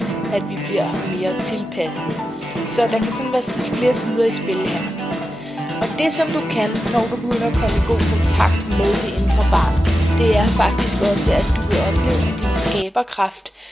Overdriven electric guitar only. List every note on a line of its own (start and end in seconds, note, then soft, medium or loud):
0.10 0.19 E3 medium
0.57 0.66 D3 medium
0.69 0.78 E3 medium
0.80 0.91 E3 loud
0.92 1.02 D3 medium
1.02 1.12 A3 medium
1.26 1.38 B3 medium
1.86 1.93 D3 medium
1.96 2.06 E3 medium
2.43 2.52 D3 medium
2.56 2.64 E3 medium
2.65 2.77 E3 loud
2.79 2.88 D3 medium
2.89 2.99 A3 medium
3.12 3.25 B3 medium
3.72 3.79 D3 medium
3.83 3.92 E3 medium
4.29 4.38 D3 medium
4.42 4.51 E3 loud
4.52 4.64 E3 medium
4.66 4.75 D3 medium
4.76 4.85 A3 medium
4.99 5.11 B3 medium
5.59 5.66 D3 medium
5.69 5.78 E3 medium
6.15 6.24 D3 medium
6.28 6.37 E3 medium
6.38 6.50 E3 loud
6.51 6.61 D3 medium
6.62 6.71 A3 medium
6.85 6.97 B3 medium
7.45 7.52 D3 medium
7.55 7.64 E3 medium
8.01 8.11 D3 medium
8.14 8.23 E3 loud
8.24 8.36 E3 loud
8.38 8.47 D3 medium
8.48 8.57 A3 medium
8.70 8.83 B3 medium
9.30 9.37 D3 medium
9.40 9.50 E3 medium
9.87 9.96 D3 medium
10.00 10.09 E3 loud
10.10 10.22 E3 loud
10.23 10.33 D3 medium
10.33 10.43 A3 medium
10.57 10.69 B3 medium
11.16 11.24 D3 medium
11.26 11.36 E3 medium
11.73 11.82 D3 medium
11.86 11.95 E3 loud
11.96 12.08 E3 loud
12.10 12.19 D3 medium
12.19 12.29 A3 medium
12.43 12.55 B3 medium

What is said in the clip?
at vi bliver mere tilpasset. Så der kan sådan være flere sider i spil her. Og det som du kan, når du begynder at komme i god kontakt med det indre barn, det er faktisk også, at du vil opleve, at din skaberkraft,